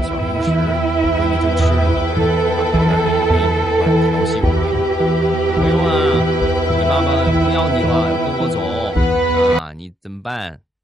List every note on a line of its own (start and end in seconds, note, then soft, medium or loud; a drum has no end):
0.00 0.25 E2 medium
0.00 4.39 E2 medium
0.00 2.13 E4 medium
0.00 4.39 E4 medium
0.00 4.39 B4 medium
0.00 4.40 G5 medium
0.19 taiko low-mid soft
0.47 0.81 E3 medium
1.04 1.38 E3 medium
1.04 taiko medium
1.60 1.94 E2 medium
1.60 4.96 D#6 soft
1.60 taiko low-mid soft
1.89 taiko medium
2.16 2.51 E2 medium
2.16 4.43 A4 medium
2.16 taiko low-mid medium
2.74 3.08 E3 medium
2.74 taiko medium
3.30 3.64 E2 medium
3.30 taiko low-mid soft
3.86 4.20 E3 medium
4.43 4.77 E2 medium
4.43 8.92 E2 medium
4.43 8.92 E4 medium
4.43 6.70 G4 medium
4.43 8.92 B4 medium
4.43 8.92 G5 medium
4.43 taiko medium
4.72 taiko low-mid soft
5.00 5.34 E3 medium
5.57 5.91 E3 medium
5.57 taiko medium
6.13 6.47 E2 medium
6.13 taiko low-mid soft
6.41 taiko medium
6.69 7.04 E2 medium
6.69 8.36 E4 medium
6.69 9.59 E5 soft
6.69 9.59 E6 soft
6.69 taiko low-mid soft
7.27 7.60 E3 medium
7.27 taiko medium
7.83 8.17 E2 medium
7.83 taiko low-mid soft
8.40 8.74 E3 medium
8.96 9.59 E2 medium
8.96 9.30 E2 medium
8.96 9.59 B3 medium
8.96 9.59 B4 medium
8.96 9.59 F#5 medium
8.96 taiko medium
9.52 9.59 E3 medium